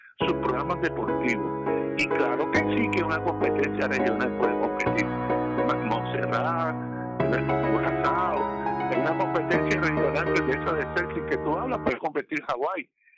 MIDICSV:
0, 0, Header, 1, 2, 480
1, 0, Start_track
1, 0, Tempo, 583090
1, 168, Time_signature, 4, 2, 24, 8
1, 9794, End_track
2, 0, Start_track
2, 0, Title_t, "Upright piano"
2, 0, Program_c, 0, 0
2, 168, Note_on_c, 0, 61, 62
2, 172, Note_on_c, 0, 68, 54
2, 173, Note_on_c, 0, 49, 50
2, 173, Note_on_c, 0, 64, 54
2, 174, Note_on_c, 0, 37, 51
2, 176, Note_on_c, 0, 71, 64
2, 336, Control_c, 0, 64, 127
2, 842, Note_off_c, 0, 61, 0
2, 844, Note_off_c, 0, 68, 0
2, 845, Note_off_c, 0, 64, 0
2, 846, Note_off_c, 0, 71, 0
2, 884, Note_on_c, 0, 64, 54
2, 887, Note_on_c, 0, 61, 58
2, 887, Note_on_c, 0, 68, 55
2, 891, Note_on_c, 0, 71, 70
2, 1336, Note_off_c, 0, 64, 0
2, 1337, Note_off_c, 0, 61, 0
2, 1337, Note_off_c, 0, 68, 0
2, 1339, Note_off_c, 0, 71, 0
2, 1369, Note_on_c, 0, 61, 63
2, 1369, Note_on_c, 0, 64, 60
2, 1371, Note_on_c, 0, 68, 59
2, 1371, Note_on_c, 0, 70, 68
2, 1706, Note_off_c, 0, 61, 0
2, 1706, Note_off_c, 0, 64, 0
2, 1707, Note_off_c, 0, 68, 0
2, 1707, Note_off_c, 0, 70, 0
2, 1733, Note_on_c, 0, 64, 60
2, 1735, Note_on_c, 0, 61, 63
2, 1736, Note_on_c, 0, 68, 60
2, 1737, Note_on_c, 0, 71, 72
2, 2060, Note_off_c, 0, 37, 0
2, 2060, Note_off_c, 0, 49, 0
2, 2069, Note_off_c, 0, 61, 0
2, 2069, Note_off_c, 0, 64, 0
2, 2070, Note_off_c, 0, 68, 0
2, 2070, Note_off_c, 0, 71, 0
2, 2090, Note_on_c, 0, 63, 65
2, 2091, Note_on_c, 0, 66, 56
2, 2094, Note_on_c, 0, 32, 56
2, 2094, Note_on_c, 0, 71, 74
2, 2095, Note_on_c, 0, 44, 56
2, 2095, Note_on_c, 0, 68, 63
2, 2100, Control_c, 0, 64, 0
2, 2270, Control_c, 0, 64, 127
2, 2764, Note_off_c, 0, 63, 0
2, 2765, Note_off_c, 0, 66, 0
2, 2766, Note_off_c, 0, 68, 0
2, 2766, Note_off_c, 0, 71, 0
2, 2805, Note_on_c, 0, 63, 64
2, 2806, Note_on_c, 0, 68, 58
2, 2809, Note_on_c, 0, 66, 57
2, 2810, Note_on_c, 0, 70, 70
2, 3257, Note_off_c, 0, 63, 0
2, 3258, Note_off_c, 0, 68, 0
2, 3259, Note_off_c, 0, 66, 0
2, 3260, Note_off_c, 0, 70, 0
2, 3283, Note_on_c, 0, 63, 62
2, 3283, Note_on_c, 0, 66, 58
2, 3288, Note_on_c, 0, 68, 59
2, 3289, Note_on_c, 0, 73, 71
2, 3624, Note_off_c, 0, 63, 0
2, 3624, Note_off_c, 0, 66, 0
2, 3627, Note_off_c, 0, 68, 0
2, 3627, Note_off_c, 0, 73, 0
2, 3639, Note_on_c, 0, 66, 59
2, 3641, Note_on_c, 0, 63, 61
2, 3644, Note_on_c, 0, 68, 58
2, 3645, Note_on_c, 0, 71, 67
2, 3981, Note_off_c, 0, 32, 0
2, 3981, Note_off_c, 0, 44, 0
2, 3982, Note_off_c, 0, 66, 0
2, 3983, Note_off_c, 0, 63, 0
2, 3985, Note_off_c, 0, 68, 0
2, 3985, Note_off_c, 0, 71, 0
2, 4001, Note_on_c, 0, 35, 66
2, 4002, Note_on_c, 0, 63, 74
2, 4002, Note_on_c, 0, 66, 69
2, 4002, Note_on_c, 0, 71, 74
2, 4005, Note_on_c, 0, 47, 67
2, 4005, Note_on_c, 0, 73, 83
2, 4023, Control_c, 0, 64, 0
2, 4163, Control_c, 0, 64, 127
2, 4344, Note_off_c, 0, 63, 0
2, 4344, Note_off_c, 0, 66, 0
2, 4344, Note_off_c, 0, 71, 0
2, 4345, Note_off_c, 0, 73, 0
2, 4359, Note_on_c, 0, 63, 72
2, 4360, Note_on_c, 0, 66, 62
2, 4360, Note_on_c, 0, 71, 63
2, 4362, Note_on_c, 0, 73, 78
2, 4577, Note_off_c, 0, 63, 0
2, 4580, Note_off_c, 0, 66, 0
2, 4583, Note_off_c, 0, 73, 0
2, 4584, Note_off_c, 0, 71, 0
2, 4590, Note_on_c, 0, 63, 74
2, 4592, Note_on_c, 0, 66, 67
2, 4595, Note_on_c, 0, 73, 83
2, 4597, Note_on_c, 0, 71, 66
2, 5499, Note_off_c, 0, 63, 0
2, 5500, Note_off_c, 0, 66, 0
2, 5501, Note_off_c, 0, 73, 0
2, 5502, Note_off_c, 0, 71, 0
2, 5894, Note_off_c, 0, 35, 0
2, 5896, Note_off_c, 0, 47, 0
2, 5924, Note_on_c, 0, 64, 77
2, 5925, Note_on_c, 0, 49, 69
2, 5925, Note_on_c, 0, 73, 68
2, 5927, Note_on_c, 0, 68, 74
2, 5928, Note_on_c, 0, 37, 68
2, 5928, Note_on_c, 0, 76, 85
2, 5941, Control_c, 0, 64, 0
2, 6078, Control_c, 0, 64, 127
2, 6151, Note_off_c, 0, 64, 0
2, 6152, Note_off_c, 0, 68, 0
2, 6153, Note_off_c, 0, 73, 0
2, 6154, Note_off_c, 0, 76, 0
2, 6164, Note_on_c, 0, 64, 74
2, 6164, Note_on_c, 0, 68, 75
2, 6167, Note_on_c, 0, 73, 74
2, 6168, Note_on_c, 0, 78, 87
2, 6272, Note_off_c, 0, 64, 0
2, 6274, Note_off_c, 0, 68, 0
2, 6274, Note_off_c, 0, 73, 0
2, 6283, Note_off_c, 0, 78, 0
2, 6284, Note_on_c, 0, 64, 72
2, 6286, Note_on_c, 0, 73, 67
2, 6287, Note_on_c, 0, 68, 66
2, 6288, Note_on_c, 0, 75, 82
2, 6641, Note_on_c, 0, 83, 62
2, 6869, Note_off_c, 0, 83, 0
2, 6887, Note_on_c, 0, 82, 70
2, 7112, Note_off_c, 0, 82, 0
2, 7130, Note_on_c, 0, 80, 66
2, 7185, Note_off_c, 0, 64, 0
2, 7187, Note_off_c, 0, 68, 0
2, 7187, Note_off_c, 0, 73, 0
2, 7187, Note_off_c, 0, 75, 0
2, 7242, Note_off_c, 0, 80, 0
2, 7245, Note_on_c, 0, 78, 69
2, 7360, Note_off_c, 0, 78, 0
2, 7366, Note_on_c, 0, 76, 71
2, 7815, Note_off_c, 0, 49, 0
2, 7816, Note_off_c, 0, 76, 0
2, 7817, Note_off_c, 0, 37, 0
2, 7848, Note_on_c, 0, 70, 77
2, 7849, Note_on_c, 0, 51, 67
2, 7850, Note_on_c, 0, 67, 77
2, 7851, Note_on_c, 0, 39, 68
2, 7851, Note_on_c, 0, 63, 77
2, 7854, Note_on_c, 0, 75, 89
2, 7862, Control_c, 0, 64, 0
2, 7987, Control_c, 0, 64, 127
2, 8186, Note_off_c, 0, 70, 0
2, 8187, Note_off_c, 0, 67, 0
2, 8188, Note_off_c, 0, 63, 0
2, 8189, Note_off_c, 0, 75, 0
2, 8205, Note_on_c, 0, 63, 78
2, 8208, Note_on_c, 0, 67, 66
2, 8209, Note_on_c, 0, 70, 67
2, 8209, Note_on_c, 0, 75, 85
2, 8433, Note_off_c, 0, 63, 0
2, 8434, Note_off_c, 0, 67, 0
2, 8434, Note_off_c, 0, 75, 0
2, 8435, Note_off_c, 0, 70, 0
2, 8447, Note_on_c, 0, 70, 75
2, 8448, Note_on_c, 0, 67, 71
2, 8449, Note_on_c, 0, 63, 79
2, 8451, Note_on_c, 0, 75, 84
2, 9346, Note_off_c, 0, 67, 0
2, 9346, Note_off_c, 0, 70, 0
2, 9347, Note_off_c, 0, 63, 0
2, 9348, Note_off_c, 0, 75, 0
2, 9736, Note_off_c, 0, 51, 0
2, 9737, Note_off_c, 0, 39, 0
2, 9766, Note_on_c, 0, 68, 77
2, 9768, Note_on_c, 0, 63, 81
2, 9769, Note_on_c, 0, 32, 70
2, 9769, Note_on_c, 0, 70, 74
2, 9779, Control_c, 0, 64, 0
2, 9794, Note_off_c, 0, 32, 0
2, 9794, Note_off_c, 0, 63, 0
2, 9794, Note_off_c, 0, 68, 0
2, 9794, Note_off_c, 0, 70, 0
2, 9794, End_track
0, 0, End_of_file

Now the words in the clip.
sus programas deportivos. Y claro que sí que una competencia regional puede competir. Montserrat, eh, Curazao, en una competencia regional que de esa de surfing que tú hablas, puede competir Hawái.